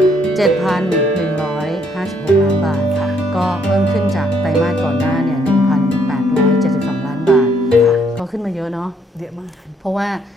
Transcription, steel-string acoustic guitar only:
Already playing: D3 A3
0.01 E4
0.24 A3
0.46 E4
0.69 A3
0.92 D3 E4
1.16 A3
1.38 E4
1.60 A3
1.83 E4
2.05 A3
2.27 G2 D4
2.50 B3
2.74 D4
2.96 B3
3.18 D4
3.42 B3
3.63 G2 D4
3.87 B3
4.09 D4
4.32 B3
4.55 D4
4.77 B3
5.00 C3
5.46 G3
5.91 B3
6.36 G3
6.81 E4
7.27 B3
7.71 A#2

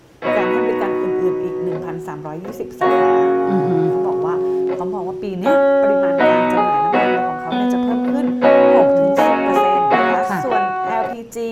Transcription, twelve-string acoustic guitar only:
0.22 B2 F#3 B3
0.26 D#4 F#4
1.72 B2 F#3
2.45 B2 F#3
2.81 F#3 A#3 C#4 F#4
2.86 F#2 C#3
4.69 F#2 C#3 F#3
5.44 F#2 C#3 F#3
6.18 B2 F#3 B3 D#4 F#4
6.55 B2 F#3
6.75 B2 F#3
6.93 B2 F#3 B3 D#4 F#4
7.13 B2 F#3
7.50 B2 F#3
7.88 B2 F#3
8.04 B2 F#3
8.24 B2 F#3
8.41 B2 F#3 B3 D#4 F#4
8.79 F#2 C#3 F#3
9.16 F#2 C#3 F#3 A#3 C#4 F#4
9.54 F#2 C#3 F#3
9.73 F#2 C#3 F#3
9.90 F#2 C#3 F#3 A#3 C#4 F#4
10.10 F#2 C#3 F#3
10.47 F#2 C#3 F#3
10.84 F#2 C#3 F#3
11.02 F#2 C#3 F#3

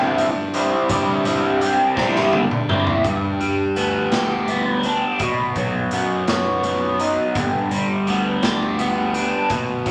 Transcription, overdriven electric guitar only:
Already playing: G3 C4 E4 G4
0.54 G3 C4 E4 G4
0.91 G3 C4 E4 G4
1.26 G3 C4 E4 G4
1.61 G3 C4 E4 G4
1.96 G3 C4 E4 G4
2.69 G3 C4 E4 G4
3.05 G2
3.41 G3
3.76 B3
4.13 G4
4.49 B3
4.85 D4
5.21 B2
5.57 F#3
5.93 B3
6.29 F#4
6.64 B3
7.00 D#4
7.36 G2
7.71 G3
8.08 B3
8.43 G4
8.79 B3
9.15 D4
9.51 B2
9.87 F#3

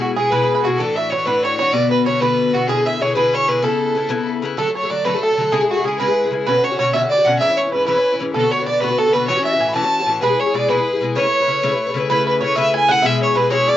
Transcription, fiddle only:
0.00 F#4
0.14 G#4
0.30 B4
0.62 F#4
0.77 A4
0.95 E5
1.10 C#5
1.25 B4
1.43 C#5
1.57 C#5
1.72 D5
1.91 B4
2.06 C#5
2.20 B4
2.53 F#4
2.67 G#4
2.86 E5
3.01 C#5
3.15 B4
3.34 C#5
3.48 B4
3.63 A4
4.58 A4
4.76 C#5
4.90 D5
5.04 B4
5.21 A4
5.52 G#4
5.70 F#4
5.84 G#4
5.99 B4
6.45 B4
6.63 C#5
6.78 C#5
6.93 E5
7.09 D5
7.24 F#5
7.39 E5
7.57 C#5
7.72 B4
7.86 B4
8.33 A4
8.51 C#5
8.65 D5
8.80 B4
8.98 A4
9.12 B4
9.27 C#5
9.44 E5
9.75 A5
10.22 B4
10.39 C#5
10.54 D5
10.68 B4
11.15 C#5
12.11 B4
12.29 B4
12.43 C#5
12.59 E5
12.75 G#5
12.91 F#5
13.06 E5
13.23 C#5
13.37 B4
13.51 C#5
13.68 D5

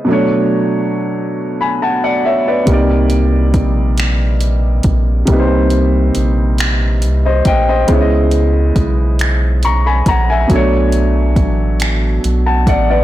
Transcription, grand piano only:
0.05 B2 F#3 A3
0.10 D4 C#5
1.61 G#5 B5
1.82 F#5 A5
2.04 D5 F#5
2.25 C#5 E5
2.48 B4 D5
2.65 C3 G3
2.69 A#3 D#4 D5
5.25 C3 G3 A#3
5.32 D#4 B4
5.40 C5
7.25 C5 D#5
7.47 D#5 G5
7.69 C5 D#5
7.87 C#3 G#3 B3
7.92 E4 C#5
8.01 D#5
9.65 A#5 C#6
9.86 G#5 B5
10.08 F#5 A#5
10.30 E5 G#5
10.47 B2 F#3 A3
10.53 D4 C#5
12.46 F#5 A5
12.68 D5 F#5
12.90 B4 D5

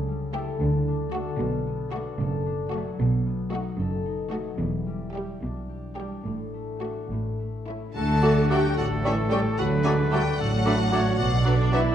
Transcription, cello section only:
Already playing: C#3
0.61 D3
1.40 B2
2.19 F#2
3.00 B2
3.79 F#2
4.60 E2
5.42 B2
6.26 A2
7.11 A2
7.95 D3
8.78 A2
9.59 D3
10.39 A2
11.19 B2

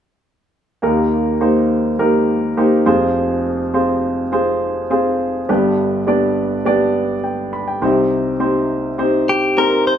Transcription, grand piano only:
0.82 D#2 D#3 A#3 D#4 G4 A#4
1.41 A#3 D#4 G4 C5
1.99 A#3 D#4 G4 A#4
2.57 A#3 D#4 G4 C5
2.86 F1 F2 C4 F4 G#4 C5
3.74 C4 F4 G#4 C5
4.32 C4 F4 G#4 C5
4.90 C4 F4 G#4 C5
5.49 G1 G2 B3 D4 G4 B4
6.07 B3 D4 G4 D5
6.65 B3 D4 G4 D5
7.24 G5
7.53 B5
7.68 G5
7.82 C2 C3 C4 D#4 G4 C5
8.39 C4 D#4 G4 C5
8.98 C4 D#4 G4 C5
9.57 C4 D#4 G4 A#4

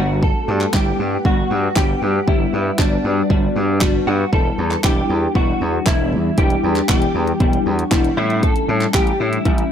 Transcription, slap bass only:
Already playing: G1
0.48 G2
0.74 G1
0.99 G2
1.25 G1
1.50 G2
1.76 G1
2.02 G2
2.28 G1
2.53 G2
2.79 G1
3.04 G2
3.30 G1
3.56 G2
3.82 G1
4.07 G2
4.33 E1
4.58 E2
4.84 E1
5.09 E2
5.35 E1
5.61 E2
5.87 E1
6.12 E2
6.38 E1
6.63 E2
6.89 E1
7.15 E2
7.40 E1
7.66 E2
7.92 E1
8.17 A2
8.68 A2
8.94 A1
9.20 A2
9.45 A1

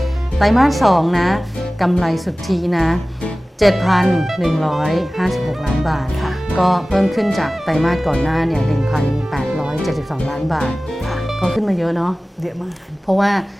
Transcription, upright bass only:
Already playing: C2
0.32 D2
1.14 A1
1.97 E2
2.79 B1
3.62 A1
4.44 E2
5.25 B1
5.66 B1
6.07 C#2
6.47 D#2
6.90 E2
7.72 C2
8.12 B1
8.54 A1
9.36 E1
10.20 D2
11.01 A1

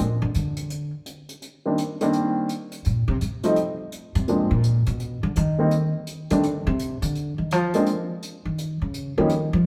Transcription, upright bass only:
0.00 A#2
0.22 D3
0.35 D3
2.86 A#2
3.08 C3
3.21 C3
4.15 C3
4.51 A#2
4.87 B2
5.23 D3
5.37 D#3
6.31 D3
6.67 C3
7.02 D3
7.38 D#3
7.52 F3
8.45 D#3
8.82 C#3
9.18 D#3
9.53 F3

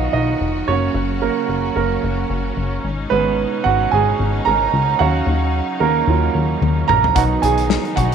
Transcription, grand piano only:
Already playing: F#3 B3 D#4 F4 F#4 D#5 F5 F#5
0.13 D#4 D#5
0.68 F#3 A#3 C#4 C#5
1.22 A#3 A#4
1.76 A#3 A#4
3.10 G#3 B3 B4
3.64 F#4 F#5
3.91 G#4 G#5
4.45 A#4 A#5
4.99 F#3 C#4 F#4 F5 F#5
5.80 A#3 A#4
6.08 F#3 C#4 F4
6.88 A#4 A#5
7.15 F#3 B3 D#4 F#4 F#5
7.42 G#4 G#5
7.96 F#4 F#5

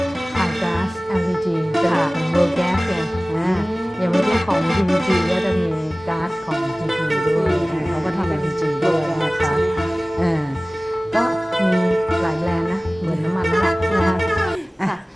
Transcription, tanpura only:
Already playing: A2 A3
0.00 E3
0.54 A3
1.10 A3
1.63 A2
2.20 E3
2.76 A3
3.31 A3
3.85 A2
4.40 E3
4.93 A3
5.11 E3
5.67 A3
6.22 A3
6.76 A2
7.29 E3
7.80 A3
8.36 A3
8.89 A2
9.41 E3
9.94 A3
10.49 A3
11.03 A2
11.56 E3
12.08 A3
12.61 A3
13.15 A2
13.69 E3
14.20 A3
14.38 E3

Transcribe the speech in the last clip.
ขายก๊าซ LPG เป็นหลักไง World Gas ไง อ่าอืมอย่างเมื่อกี้ค่ะของ PTG ก็จะมี ก๊าซของ PT ด้วยอ่าเขาก็ทำ LPG ด้วยนะคะ ใช่ไหมคะอ่าก็มีหลายแบรนด์นะ เหมือนน้ำมันนั่นแหละนะคะอะค่ะ